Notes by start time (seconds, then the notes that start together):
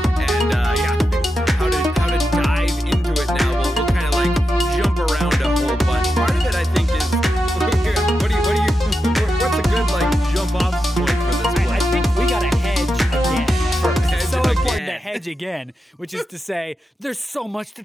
Already playing: F#4
0.04 D#2, kick, closed hi-hat
0.16 D#4 D#5, closed hi-hat
0.28 F#4 G#4 F#5, open hi-hat
0.40 A#3 A#4, closed hi-hat, claves
0.52 F#4 F#5, kick, closed hi-hat
0.64 G#4 F#5 F#6, closed hi-hat
0.76 open hi-hat
0.88 closed hi-hat
1.00 D#4 D#5, kick, closed hi-hat
1.12 C5 C6, closed hi-hat
1.24 F#4 F#5, open hi-hat, claves
1.36 A#3 A#4, closed hi-hat
1.48 kick, clap, closed hi-hat
1.60 F#4 F#5 F#6, closed hi-hat
1.72 F#4 F#5, open hi-hat
1.84 D#4 D#5, closed hi-hat
1.96 A#1 F4, kick, closed hi-hat
2.08 A#3 A#4, closed hi-hat, claves
2.20 D4 D5, open hi-hat
2.32 F3 D4 F4, closed hi-hat
2.44 D4 D5, kick, closed hi-hat
2.56 D5 D6, closed hi-hat
2.68 open hi-hat
2.80 closed hi-hat
2.92 A#3 A#4, kick, closed hi-hat, claves
3.04 F4 F5, closed hi-hat
3.16 D4 D5, open hi-hat
3.28 F3 F4, closed hi-hat
3.40 F4, kick, clap, closed hi-hat
3.52 D5 D6, closed hi-hat
3.64 D4 D5, open hi-hat
3.76 A#3 F4 A#4, closed hi-hat, claves
3.88 A#1, kick, closed hi-hat
4.00 A#3 A#4, closed hi-hat
4.12 D4 F4 D5, open hi-hat
4.24 F3 F4, closed hi-hat
4.36 D4 D5, kick, closed hi-hat
4.48 F4 D5 D6, closed hi-hat
4.60 open hi-hat, claves
4.72 closed hi-hat
4.84 A#3 A#4, kick, closed hi-hat
4.96 F4 F5, closed hi-hat
5.08 D4 D5, open hi-hat
5.20 F3 F4, closed hi-hat
5.32 kick, clap, closed hi-hat
5.44 D4 D5 D6, closed hi-hat, claves
5.56 D4 D5, open hi-hat
5.68 A#3 A#4, closed hi-hat
5.80 D#2 F#4, kick, closed hi-hat, ride
5.92 D#4 D#5, closed hi-hat
6.04 F#4 F#5, open hi-hat
6.16 A#3 F4 A#4, closed hi-hat
6.28 F#4 F#5, kick, closed hi-hat, ride
6.40 F#5 F#6, closed hi-hat, claves
6.52 open hi-hat
6.64 closed hi-hat
6.76 D#4 D#5, kick, closed hi-hat, ride
6.88 C5 C6, closed hi-hat
7.00 F#4 F#5, open hi-hat
7.12 A#3 A#4, closed hi-hat
7.24 F#4, kick, clap, closed hi-hat, ride, claves
7.36 F#5 F#6, closed hi-hat
7.48 F#4 F#5, open hi-hat
7.60 D#4 F#4 D#5, closed hi-hat
7.72 D#2, kick, closed hi-hat, ride
7.84 D#4 D#5, closed hi-hat
7.96 F#4 G#4 F#5, open hi-hat
8.08 A#3 A#4, closed hi-hat, claves
8.20 F#4 F#5, kick, closed hi-hat, ride
8.32 G#4 F#5 F#6, closed hi-hat
8.44 open hi-hat
8.56 closed hi-hat
8.68 D#4 D#5, kick, closed hi-hat, ride
8.80 C5 C6, closed hi-hat
8.92 F#4 F#5, open hi-hat, claves
9.04 A#3 A#4, closed hi-hat
9.16 kick, clap, closed hi-hat, ride
9.28 F#4 F#5 F#6, closed hi-hat
9.40 F#4 F#5, open hi-hat
9.52 D#4 D#5, closed hi-hat
9.64 A#1 F4, kick, closed hi-hat, ride
9.76 A#3 A#4, closed hi-hat, claves
9.88 D4 D5, open hi-hat
10.00 F3 D4 F4, closed hi-hat
10.12 D4 D5, kick, closed hi-hat, ride
10.24 D5 D6, closed hi-hat
10.36 open hi-hat
10.48 closed hi-hat
10.60 A#3 A#4, kick, closed hi-hat, ride, claves
10.72 F4 F5, closed hi-hat
10.84 D4 D5, open hi-hat
10.96 F3 F4, closed hi-hat
11.08 F4, kick, clap, closed hi-hat, ride
11.20 D5 D6, closed hi-hat
11.32 D4 D5, open hi-hat
11.44 A#3 F4 A#4, closed hi-hat, claves
11.56 A#1, kick, closed hi-hat, ride
11.68 A#3 A#4, closed hi-hat
11.80 D4 F4 D5, open hi-hat
11.92 F3 F4, closed hi-hat
12.04 D4 D5, kick, closed hi-hat, ride
12.16 F4 D5 D6, closed hi-hat
12.28 open hi-hat, claves
12.40 closed hi-hat
12.52 A#3 A#4, kick, closed hi-hat, ride
12.64 F4 F5, closed hi-hat
12.76 D4 D5, open hi-hat
12.88 A#3 A#4, closed hi-hat
13.00 kick, clap, closed hi-hat, ride
13.12 C4 F4 F5, closed hi-hat, claves
13.24 F3 F4, open hi-hat
13.36 A#3 A#4, closed hi-hat
13.48 D#2 F#4, kick, closed hi-hat, ride, crash
13.60 D#4 D#5, closed hi-hat
13.72 F#4 F#5, open hi-hat
13.84 A#3 F4 A#4, closed hi-hat
13.96 F#4 F#5, kick, closed hi-hat, ride
14.08 F#5 F#6, closed hi-hat, claves
14.20 open hi-hat
14.32 closed hi-hat
14.44 D#4 D#5, kick, closed hi-hat, ride
14.56 C5 C6, closed hi-hat
14.68 F#4 F#5, open hi-hat